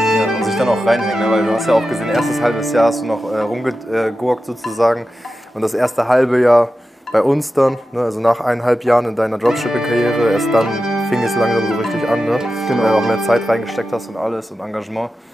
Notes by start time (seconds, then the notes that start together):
Already playing: A2 A3 B3 D4 E4 A4 A5
0.26 G4 G5
0.38 G3 G4, high woodblock, low woodblock
0.44 G5
0.56 G4 A4 A5
0.68 A4
0.82 G4 G5
0.87 G4 A4
0.98 G3 G4 G5, high woodblock
1.11 E4 E5
1.44 D5
1.55 E3 E4 E5, low woodblock
1.60 G5
1.64 E4 E5
1.72 D4 D5
2.01 E4 E5
2.14 D3 D4 D5
2.19 D4, high woodblock
2.63 E4
2.79 high woodblock, low woodblock
3.41 high woodblock
4.03 low woodblock
4.64 high woodblock
5.25 high woodblock, low woodblock
5.86 high woodblock
6.48 low woodblock
7.07 high woodblock
7.68 high woodblock, low woodblock
8.27 high woodblock
8.87 low woodblock
9.45 D3 D4 D5, high woodblock
9.51 E5
9.57 D3 D4 D5
9.62 D3
10.06 high woodblock, low woodblock
10.19 D4
10.36 E4 E5
10.61 G3
10.65 G4 G5, high woodblock
10.81 G4 G5
11.10 A4 A5
11.24 G3 G4 G5, low woodblock
11.69 E4 E5
11.82 D3 D4 D5, high woodblock
12.30 D5
12.36 A4
12.40 G3 G4
12.44 G4 G5, high woodblock, low woodblock
12.72 D4
13.03 G4, high woodblock
13.36 A4
13.68 D5, low woodblock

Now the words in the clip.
Ja, und sich dann auch reinhängen, ne? weil du hast ja auch gesehen, erstes halbes Jahr hast du noch äh, rumgegurkt sozusagen und das erste halbe Jahr bei uns dann, ne, also nach eineinhalb Jahren in deiner Dropshipping-Karriere, erst dann fing es langsam so richtig an, ne? Genau. weil du auch mehr Zeit reingesteckt hast und alles und Engagement.